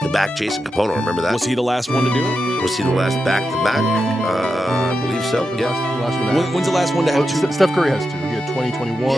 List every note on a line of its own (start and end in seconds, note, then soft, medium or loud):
0.02 0.39 D3 medium
0.02 0.25 D5 medium
0.26 0.34 E5 medium
0.48 0.83 D4 soft
0.48 0.83 F#4 medium
0.48 0.57 F#5 medium
0.72 0.77 G5 medium
0.84 1.41 A5 medium
0.95 1.32 A2 medium
1.41 1.77 D4 medium
1.41 1.76 F#4 medium
1.88 2.27 B2 medium
1.88 2.02 D3 medium
1.88 2.81 F#4 soft
1.88 2.13 D6 medium
2.00 2.13 F#3 soft
2.12 2.25 B3 soft
2.12 2.37 B5 medium
2.24 2.36 D4 soft
2.34 2.48 B3 soft
2.34 2.61 D6 medium
2.47 2.59 F#3 soft
2.58 2.70 D3 soft
2.58 2.80 B5 medium
2.69 2.80 F#3 soft
2.80 2.94 C3 medium
2.80 3.20 C3 medium
2.80 4.68 E4 medium
2.80 2.89 A5 medium
2.93 3.05 E3 soft
3.03 3.17 G3 soft
3.03 3.27 G5 medium
3.16 3.29 C4 soft
3.27 3.41 G3 soft
3.27 3.50 G5 medium
3.40 3.52 E3 soft
3.51 3.64 C3 soft
3.51 3.73 C6 medium
3.63 3.74 E3 soft
3.73 4.12 A2 medium
3.73 3.87 C3 soft
3.73 3.99 C6 medium
3.86 3.98 E3 soft
3.97 4.09 A3 soft
3.97 4.19 A5 medium
4.07 4.20 C4 soft
4.19 4.33 A3 soft
4.19 4.27 C6 medium
4.31 4.44 E3 soft
4.42 4.56 C3 soft
4.42 4.51 B5 medium
4.55 4.67 E3 soft
4.67 5.05 B2 soft
4.67 4.79 D3 soft
4.67 5.59 G4 soft
4.67 4.92 A5 medium
4.77 4.91 G3 soft
4.89 5.03 B3 soft
4.89 5.13 G5 medium
5.01 5.14 D4 soft
5.13 5.25 B3 soft
5.13 5.39 E5 medium
5.23 5.37 G3 soft
5.35 5.49 D3 soft
5.35 5.62 D5 medium
5.48 5.58 G3 soft
5.59 6.55 C3 soft
5.59 6.03 E4 soft
5.59 6.03 G4 soft
5.59 5.85 G5 medium
5.84 6.06 E5 medium
6.06 6.52 E4 soft
6.06 6.55 G4 soft
6.06 6.31 G5 medium
6.30 6.53 F#5 soft
6.52 7.49 C#3 soft
6.52 7.50 E4 soft
6.52 7.49 A4 soft
6.52 7.00 E5 medium
7.01 7.26 F#5 medium
7.25 7.50 E5 soft
7.49 9.10 D3 soft
7.49 7.97 D4 soft
7.49 7.98 A4 soft
7.49 8.00 G5 medium
7.98 8.06 F#4 soft
7.98 9.10 A4 soft
7.98 9.10 F#5 soft
8.23 8.31 D4 soft
8.47 8.55 F#4 soft
8.72 8.80 E4 soft
8.96 9.10 D4 soft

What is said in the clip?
to back Jason Kapono. Remember that? Was he the last one to do it? Was he the last back to back? Uh, I believe so. Or the Yeah. last, the last one. To When, have when's the last one to have Oh, two? Ste- Steph Curry has two. He had 2021